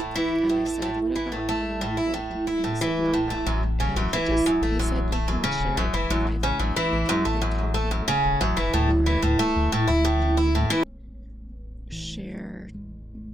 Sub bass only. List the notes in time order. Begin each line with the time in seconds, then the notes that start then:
3.46 A1
3.95 A1
4.29 A1
4.61 A1
5.60 E1
5.77 A1
5.93 F#1
6.10 A1
6.60 A1
6.92 A1
7.26 A1
8.24 E1
8.42 A1
8.57 F#1
8.74 D2
9.23 D2
9.56 D2
9.89 D2